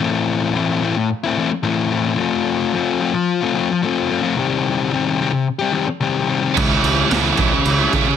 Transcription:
0.00 A2 E3 A3 C4 E4
0.54 A2 E3 A3 C4 E4
0.81 E3 A3 C4 E4
0.97 muted distorted electric guitar stroke
1.24 A3 C4 E4
1.37 E3 A3 C4 E4
1.51 muted distorted electric guitar stroke
1.63 A2 E3 A3 C4 E4
1.89 E3 A3 C4 E4
2.05 A3 C4 E4
2.17 F3 A3 C4 F4
2.73 F3 A3 C4 F4
3.00 F3 A3 C4 F4
3.13 muted distorted electric guitar stroke
3.41 A3 C4 F4
3.54 F3 A3 C4 F4
3.71 muted distorted electric guitar stroke
3.83 F3 A3 C4 F4
4.09 F3 A3 C4 F4
4.22 A3 C4 F4
4.35 C3 D#3 G3 C4 G4
4.91 C3 D#3 G3 C4 G4
5.20 D#3 G3 C4 G4
5.33 muted distorted electric guitar stroke
5.59 G3 C4 G4
5.72 D#3 G3 C4 G4
5.87 muted distorted electric guitar stroke
6.00 C3 D#3 G3 C4 G4
6.27 D#3 G3 C4 G4
6.42 G3 C4 G4
6.56 C#2 C#3 G#3 C#4 E4, kick, crash
6.83 C#2, crash
6.95 G#3 C#4 E4
7.11 C#2 C#3 G#3 C#4 E4, snare, crash
7.37 C#2 C#3 G#3 C#4 E4, kick, crash
7.53 muted distorted electric guitar stroke
7.65 C#2, crash
7.78 G#3 C#4 E4
7.93 C#3 G#3 C#4 E4, kick, crash
8.08 muted distorted electric guitar stroke

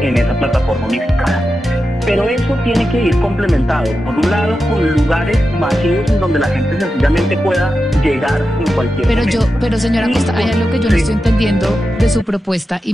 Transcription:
Already playing: A3 F4 C5
0.00 D4
0.15 A1 F4 D5, kick, closed hi-hat
0.37 D4
0.53 F1 F2 C5, kick, closed hi-hat
0.72 A#3, snare
0.90 C4 D#5, closed hi-hat
1.09 F1 F4, kick
1.27 F2 A#3 D5, snare, closed hi-hat
1.48 C4
1.64 A#1 F4 C5, closed hi-hat
1.83 C4
2.02 F2 A#4, closed hi-hat
2.21 A#3
2.38 A1 C4, closed hi-hat
2.58 F4
2.74 A#1 A#3 F4, snare, closed hi-hat
2.94 C4
3.12 A1 F4, kick, closed hi-hat
3.30 C4
3.49 A#1 A#2, kick, closed hi-hat
3.69 A3, snare
3.85 D4, closed hi-hat
4.06 F4
4.23 F2 A4, snare, closed hi-hat
4.42 D4
4.60 D2 F4 A#4, closed hi-hat
4.79 D4
4.97 A#1, kick, closed hi-hat
5.16 A3
5.33 G1 D4 C5, kick, closed hi-hat
5.53 F4
5.70 A1 A3, snare, closed hi-hat
5.91 D4
6.07 G1 G2 D5, kick, closed hi-hat
6.28 D4
6.44 G1 G2 C5, closed hi-hat
6.64 C4
6.80 D4 A#4, closed hi-hat
7.00 G1 A#4, kick
7.17 G2 C4 D5, snare, closed hi-hat
7.38 D4
7.55 G1 C5, closed hi-hat
7.75 D4
7.92 G2 A4, kick, closed hi-hat
8.11 C4
8.28 A1 D4, closed hi-hat
8.48 A#4
8.66 G1 C4 A#4, snare, closed hi-hat
8.84 D4
9.03 F1 A#4, kick, open hi-hat
9.21 D4
9.40 A#1 A#2, kick, closed hi-hat
9.59 F3, snare
9.78 A3, closed hi-hat
9.97 D4
10.15 F2 F3 A4, snare, closed hi-hat
10.33 A3
10.51 F2 D4 A#4, closed hi-hat
10.89 D2, kick, closed hi-hat
11.08 F3
11.25 A1 A3 C5, kick, closed hi-hat
11.44 D4
11.62 A#1 F3, snare, closed hi-hat
11.82 A3
12.00 G1 D4 D5, kick, closed hi-hat

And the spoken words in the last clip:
en esa plataforma unificada. Pero eso tiene que ir complementado, por un lado, con lugares masivos en donde la gente sencillamente pueda llegar en cualquier pero momento. Yo, pero señora Costa, hay algo que yo no estoy entendiendo de su propuesta y